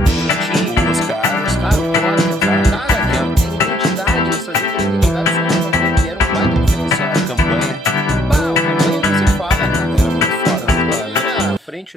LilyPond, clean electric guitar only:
\new Staff \with { instrumentName = "Clean electric guitar" } { \time 7/8 \key e \minor \tempo 4 = 127 r8 <e g d' e'>8 r8 <e g d' e'>8 r8 <e g d' e'>8 r8 | r8 <e g d' e'>8 r8 <e g d' e'>8 r8 <e g d' e'>8 r8 | r8 <a c' e' g'>8 r8 <a c' e' g'>8 r8 <a c' e' g'>8 r8 | r8 <a c' e' g'>8 r8 <a c' e' g'>8 r8 <a c' e' g'>8 r8 |
r8 <d g b e'>8 r8 <d g b e'>8 r8 <d g b e'>8 r8 | r8 <d g b e'>8 r8 <d g b e'>8 r8 <d g b e'>8 r8 | r8 <a c' e' g'>8 r8 <a c' e' g'>8 r8 <a c' e' g'>8 r8 | }